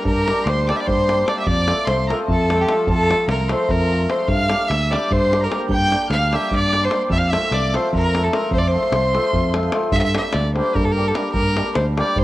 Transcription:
Already playing: G3
0.04 G2 A#4 A#5, davul low
0.28 G3 A#3 D4 G4, davul high
0.39 davul high
0.44 D2 C6, davul high
0.49 C5
0.67 G3 A#3 D4 G4 D5 D6, davul high
0.72 E6
0.76 D5 E5 D6
0.85 G2 C5 C6, davul low
1.07 G3 A#3 D4 G4, davul high
1.26 G3 A#3 D4 G4 D5 D6, davul high
1.38 E5 E6
1.45 F2 D5 D6, davul low
1.67 F3 A3 C4 F4, davul high
1.78 davul high
1.85 C2 C5 C6, davul high
2.08 F3 A3 C4 F4 A#4 A#5, davul high
2.27 F2 A5, davul low
2.32 A4
2.50 F3 A3 C4 F4, davul high
2.57 G5
2.61 G4 A5
2.69 F3 A3 C4 F4 A4, davul high
2.85 F2 A5, davul low
2.89 A4
3.09 F3 A3 C4 F4, davul high
3.27 C2 A#4 A#5, davul high
3.40 davul high
3.48 F3 A3 C4 F4 C5 C6, davul high
3.69 F2 A#4 A#5, davul low
3.91 F3 A3 C4 F4
4.01 davul high
4.08 F3 A3 C4 F4 C5 C6, davul high
4.20 davul high
4.28 G2 F5 F6, davul low
4.49 G3 A#3 D4 G4, davul high
4.60 davul high
4.68 D2 E5 E6, davul high
4.90 G3 A#3 D4 G4 D5, davul high
4.95 D6
5.11 G2 C5 C6, davul low
5.30 G3 A#3 D4 G4, davul high
5.41 A#4 A#5
5.50 G3 A#3 D4 G4, davul high
5.69 G2 G5 G6, davul low
5.90 G3 A#3 D4 G4, davul high
6.02 davul high
6.10 D2 F5 F6, davul high
6.31 G3 A#3 D4 G4 E6, davul high
6.35 E5
6.51 G2 D5 D6, davul low
6.72 G3 A#3 D4 G4, davul high
6.83 C5 C6
6.91 G3 A#3 D4 G4, davul high
7.10 F2 E5 E6, davul low
7.18 F5 F6
7.28 E5 E6
7.32 F3 A3 C4 F4, davul high
7.43 davul high
7.51 C2 D5 D6, davul high
7.73 F3 A3 C4 F4 C5 C6, davul high
7.93 F2 A#4, davul low
7.98 A#5
8.14 F3 A3 C4 F4, davul high
8.24 A4 A5
8.33 F3 A3 C4 F4 A#4 A#5, davul high
8.51 F2 C5, davul low
8.56 D5 C6
8.63 D6
8.68 C5 C6
8.73 F3 A3 C4 F4
8.83 davul high
8.92 C2, davul high
9.04 davul high
9.14 F3 A3 C4 F4, davul high
9.24 davul high
9.33 F2, davul low
9.44 davul high
9.54 F3 A3 C4 F4, davul high
9.63 davul high
9.72 F3 A3 C4 F4, davul high
9.83 davul high
9.92 G2 E5, davul low
10.00 E5
10.04 E5
10.14 G3 A#3 D4 G4 E5, davul high
10.24 davul high
10.33 D2 D5, davul high
10.54 G3 A#3 D4 G4 C5, davul high
10.75 G2 A#4, davul low
10.85 A4
10.92 A#4
10.96 G3 A#3 D4 G4
11.08 A4
11.14 G3 A#3 D4 G4 A#4, davul high
11.32 G2 A#4, davul low
11.56 G3 A#3 D4 G4, davul high
11.66 davul high
11.75 D2 C5, davul high
11.97 G3 A#3 D4 G4 D5, davul high
12.16 G2 C5, davul low

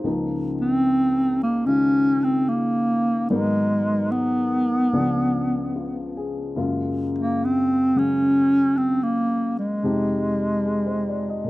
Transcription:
Already playing: C5
0.04 C#2 C#3 F3 A#3 D#4
0.61 C4
1.43 A#3
1.65 C#3 D#3 G#3 C#4 F4
2.24 C4
2.48 A#3
3.30 G#2 D#3 F#3 G#3 B3 A#4
4.11 B3
4.93 C#2 C#3 F3 B3 D4
5.76 F4
6.17 G#4
6.55 F#2 C#3 G#3 A#3 F4
7.18 A#3
7.44 C4
7.95 C#3 F#3 G#3 C#4
8.77 C4
9.03 A#3
9.59 G#3
9.83 F2 C3 G#3 D#4 G4
10.65 G#4
10.86 C5
11.09 D5
11.29 D#5
11.44 A#2 A#3

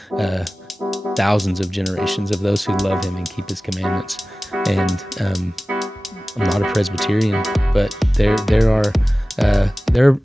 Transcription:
0.11 G3 B3 E4 F#4
0.47 closed hi-hat
0.70 closed hi-hat
0.81 G3 B3 E4 F#4
0.93 closed hi-hat
1.04 G3 B3 E4 F#4
1.17 closed hi-hat
1.40 closed hi-hat
1.63 closed hi-hat
1.86 closed hi-hat
1.97 G3 B3 E4 F#4
2.10 closed hi-hat
2.33 closed hi-hat
2.56 closed hi-hat
2.67 G3 B3 E4 F#4
2.79 closed hi-hat
2.90 G3 B3 E4 F#4
3.03 closed hi-hat
3.26 closed hi-hat
3.49 closed hi-hat
3.72 closed hi-hat
3.83 G3 B3 E4 F#4
4.19 closed hi-hat
4.42 closed hi-hat
4.53 G3 B3 E4 F#4
4.65 closed hi-hat
4.76 G3 B3 E4 F#4
4.89 closed hi-hat
5.12 closed hi-hat
5.35 closed hi-hat
5.58 closed hi-hat
5.69 G3 B3 E4 F#4
5.82 closed hi-hat
6.05 closed hi-hat
6.28 closed hi-hat
6.39 G3 B3 E4 F#4
6.51 closed hi-hat
6.62 G3 B3 E4 F#4
6.75 closed hi-hat
6.98 G3 B3 E4 F#4, closed hi-hat
7.21 closed hi-hat
7.32 G3 B3 E4 F#4
7.45 G3 B3 E4 F#4, closed hi-hat
7.55 G3 B3 E4 F#4, kick
7.91 closed hi-hat
8.02 kick
8.14 closed hi-hat
8.25 G3 B3 E4 F#4
8.38 closed hi-hat
8.48 G3 B3 E4 F#4, kick
8.61 closed hi-hat
8.84 closed hi-hat
8.95 kick
9.07 closed hi-hat
9.31 closed hi-hat
9.41 G3 B3 E4 F#4, kick
9.54 closed hi-hat
9.77 closed hi-hat
9.88 kick

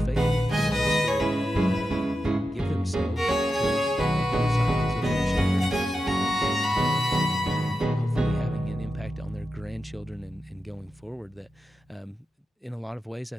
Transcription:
Already playing: G#1
0.16 A#1 D#3 G#3 B3 D#4 G#4 B4 F#5
0.50 B1 D#3 G#3 B3 D#4 G#4 D#5 G#5
0.73 B4 D#5
0.85 D#2 D#3 G#3 B3 D#4 G#4
1.08 G#4 C#5
1.20 G#2 C#3 G#3 C#4 E4 G#4 B4
1.55 F#2 C#3 G#3 C#4 E4 G#4
1.77 muted upright bass stroke
1.90 E2 C#3 G#3 C#4 E4 G#4
2.24 G#2 C#3 G#3 C#4 E4 G#4
2.46 muted upright bass stroke
2.59 F#2 F#3 A#3 C#4 G#4
2.93 E2 F#3 A#3 C#4 G#4
3.17 F#4 A#4
3.28 D#2 F#3 A#3 C#4 G#4 C#5
3.51 G#4 C#5
3.63 C#2 F#3 A#3 C#4 G#4
3.98 B1 B2 D#3 F#3 B3 D#4 F#4 G#4 B4
4.32 A#1 B2 D#3 F#3 B3 D#4 G#4
4.67 G#1 B2 D#3 F#3 B3 D#4 G#4
5.02 F#1 B2 D#3 F#3 B3 D#4 G#4 D#5
5.37 F#2 F#3 A#3 C#4 G#4 F#5
5.60 C#4 F#5
5.71 E2 F#3 A#3 C#4 G#4 G#5
5.94 C#4 F#5
6.06 F#2 F#3 A#3 C#4 F#4 G#4 A#5
6.29 muted upright bass stroke
6.41 G#2 F#3 A#3 C#4 G#4
6.63 F#4 B5
6.76 B2 D#3 F#3 B3 D#4 G#4
7.11 F#2 B2 D#3 F#3 B3 D#4 G#4
7.45 G#2 B2 D#3 F#3 B3 D#4 G#4
7.80 A#2 B2 D#3 F#3 B3 D#4 G#4
8.15 B1 B2 D#3 F#3 B3 D#4 G#4

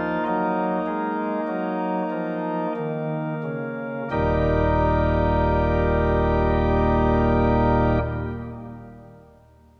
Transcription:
Already playing: F3 A#3 D#4 F4
0.27 F#3 D#4
0.87 G#3
1.48 F#3
2.11 F3
2.77 D#3
3.44 C#3
4.11 D#1 D#2 A#2 G3 A#3 D#4 G4

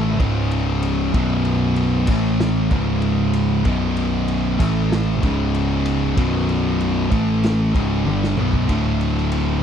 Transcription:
Already playing: A1 A2 E3 A3
0.19 C#1 C#2 G#2 C#3, kick, ride
0.51 ride
0.82 ride
1.14 B0 B1 F#2 B2, kick, ride
1.45 ride
1.76 ride
2.07 A1 A2 E3 A3, kick, crash
2.40 snare
2.71 C#1 C#2 G#2 C#3, kick, ride
3.02 ride
3.33 ride
3.64 B0 B1 F#2 B2, kick, ride
3.97 ride
4.28 ride
4.59 A1 A2 E3 A3, kick, crash
4.92 snare
5.23 C#1 C#2 G#2 C#3, kick, ride
5.54 ride
5.85 ride
6.17 B0 B1 F#2 B2, kick, ride
6.49 ride
6.80 ride
7.11 A1 A2 E3 A3, kick, ride
7.43 snare, ride
7.75 C#1 C#2 G#2 C#3, kick, ride
8.05 G1 G2 D3 G3, high tom
8.24 snare
8.36 B0 B1 F#2 B2, mid tom
8.53 kick
8.69 D1 D2 A2 D3, kick, crash, ride
9.01 ride
9.17 snare
9.32 ride

